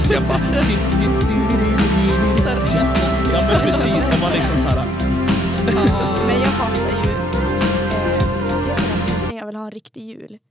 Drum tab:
HH |x-x-x-x-x-x-x-o-|x-x-x-x-x-x-x-o-|x-x-x-x-x-x-x-o-|x-x-x-x-x-x-x-o-|
CP |----x-------x---|----x-------x---|----x-------x---|----x-------x---|
SD |----o-------o---|----oo------o---|----o-------o---|----oo------o---|
BD |o-------o-------|o-------o-------|o-------o-------|o-------o-------|